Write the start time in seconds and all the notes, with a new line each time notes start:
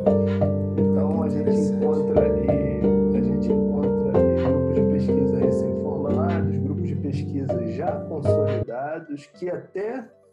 0.06 G2 A4 A#4 D5
0.41 D3 D5
0.78 G3 D4 A#4
1.13 A#3
1.47 G3 A4
1.82 A#4
2.15 D2 A4 A#4 D5
2.48 D3 D5
2.81 G3 D4 A#4
3.14 A#3
3.47 G3 A4
3.83 A#4
4.13 F2 G4 A4 C5
4.45 C3 C5
4.76 G3 A4
5.08 C4 A#4
5.41 A3 G4 A4 C5
6.08 G2 A#3 D4 G4
6.43 D3
6.78 F3
7.13 D3
7.49 F3 D5
7.87 D5
8.24 G#2 G#4 A#4 D#5